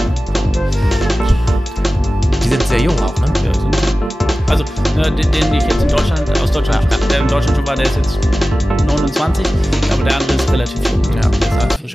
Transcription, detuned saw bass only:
0.27 G1
1.10 A#1
1.47 G1
1.76 G1
2.60 G1
2.98 G1
3.27 G1
3.92 G1
4.20 D2
4.48 G1
4.76 G1
5.60 G1
5.98 G1
6.27 G1
7.10 A#1
7.48 G1
7.77 G1
8.60 G1
8.98 G1
9.26 G1
10.29 C2
10.48 G1
10.76 G1
11.60 G1

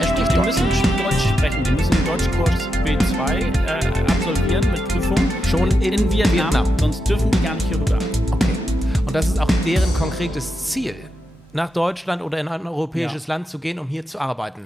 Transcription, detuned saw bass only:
0.03 E1
0.16 E1
0.30 E2
0.57 E1
0.70 E1
0.84 E1
1.11 D1
1.25 E1
1.38 F1
1.65 F1
1.79 F1
1.92 F1
2.19 F1
2.33 F1
2.46 F2
2.73 F1
2.87 F1
3.00 F1
3.27 F1
3.41 F1
3.54 F1
3.81 F1
3.95 F1
4.08 F1
4.35 F1
4.49 F1
4.62 F2
4.90 F1
5.03 F1
5.16 F1
5.44 F1
5.57 F1
5.71 A1
5.97 A1
6.11 A1
6.25 A1
6.52 A1
6.65 A1
6.79 A2
7.06 A1
7.19 A1
7.33 A1
7.60 A1
7.73 A1
7.87 A1
8.14 A1
8.27 A1
8.41 A1
8.68 A1
8.81 A1
8.95 A2
9.22 A1
9.35 A1
9.49 A1
9.76 C2

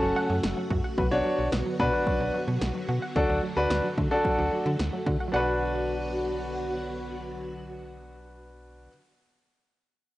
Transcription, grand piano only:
Already playing: C#4 F#4 A4
0.98 F#4 B4
1.11 D4 F#4 C#5
1.80 D4 F#4 B4
3.16 D4 F#4 A4
3.57 D4 F#4 B4
4.11 D4 F#4 A4
5.32 D4 F#4
5.36 B4

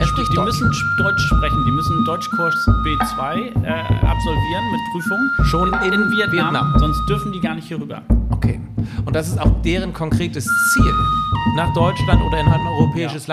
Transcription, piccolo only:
Already playing: D#6
0.61 F6
0.70 D#6
0.79 F6
1.30 D#6
2.31 F6
2.67 D#6
3.70 B5
4.03 A#5
5.00 F#6
5.06 F6
5.33 F6
5.41 D#6
5.74 F6
6.42 D#6
10.47 F6
10.80 D#6
11.35 A#5
11.82 B5
12.15 A#5

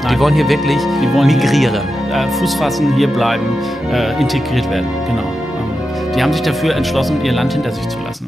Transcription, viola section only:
0.06 F3 C#4
1.93 F3 C#4
2.89 F3 C#4
3.83 F#3 C#4
5.75 F#3 C4
6.75 A3 C4
7.79 A#3 C#4

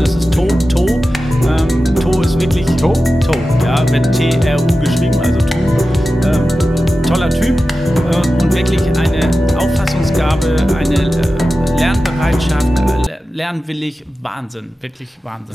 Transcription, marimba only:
0.05 E3
0.49 B3
0.87 B3
1.03 D3
1.31 B2
1.69 B3
1.85 G3
2.13 E3
2.24 E3
2.67 B3
3.06 B3
3.22 D3
3.49 B2
3.87 B3
4.04 G3
4.31 E3
4.42 E3
4.85 B3
5.24 B3
5.40 D3
5.67 B2
6.06 B3
6.22 G3
6.49 E3
6.60 E3
7.04 B3
7.42 B3
7.58 D3
7.86 F#3
8.24 B3
8.40 G3
8.67 E3
8.78 E3
9.22 B3
9.60 B3
9.76 D3
10.04 F#3
10.42 B3
10.58 G3
10.85 E3
10.96 E3
11.40 B3
11.78 B3
11.94 D3
12.22 F#3
12.60 B3
12.76 G3
13.03 E3

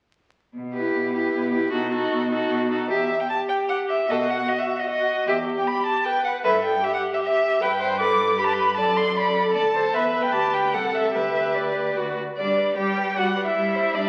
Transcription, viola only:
0.75 E4
1.14 E4
1.53 E4
1.72 D#4
1.92 D#4
2.30 D#4
2.71 D#4
3.30 G4
4.09 F#4
4.89 F#4
5.27 G4
6.05 B4
6.44 A4
6.83 G4
7.61 B4
8.00 A4
8.38 G4
8.76 A4
9.15 A4
9.94 B4
10.34 G4
10.74 A4
11.14 B4
12.37 G3
12.77 G3
13.18 G3
13.57 G3
13.95 G3

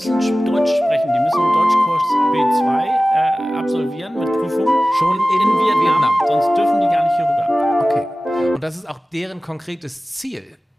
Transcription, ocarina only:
0.56 D5
0.81 F5
0.86 E5
1.07 F5
1.33 D6
1.37 C6
2.10 B5
2.35 A5 B5
2.61 G5
2.86 G5
4.66 B5
4.92 C6
5.17 C6
6.20 G5
6.24 F5
7.63 G5
7.72 F5
7.81 E5
7.90 F5

